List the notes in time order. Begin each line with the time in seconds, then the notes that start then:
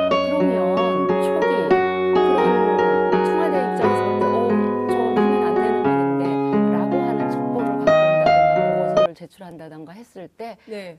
Already playing: F#2 D#5
0.11 C#5
0.40 F#3
0.77 C#5
1.09 F#3 G#4
1.42 A#4
1.71 F#4
1.75 F#2
2.15 D#4 G#4
2.38 A#4
2.44 F#3
2.78 A#4
3.12 F#3 G#4
3.54 F#4
3.81 G#2 G#3 B3 F#4 B4
4.21 B4
4.49 G#3
4.88 F#4
5.16 G#3 G#4
5.56 F#4
5.84 C#3
6.25 G#4
6.52 G#3
6.91 F4
7.20 B2
7.59 C#3
7.87 D#3 D#5
8.26 F5
8.56 F#3
8.97 D#5